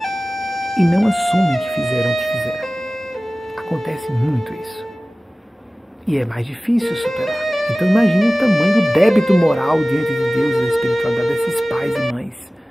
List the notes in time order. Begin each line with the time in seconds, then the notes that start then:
0.05 G5
1.05 F5
1.56 D#5
2.63 C5
3.21 A4
6.81 A#4
7.05 C5
7.28 D#5
7.53 D5
7.75 D#5
8.21 D5
9.10 C5
9.54 A#4
11.96 D5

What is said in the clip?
E não assumem que fizeram o que fizeram. Acontece muito isso. E é mais difícil superar. Então imagine o tamanho do débito moral diante de Deus e da espiritualidade desses pais e mães,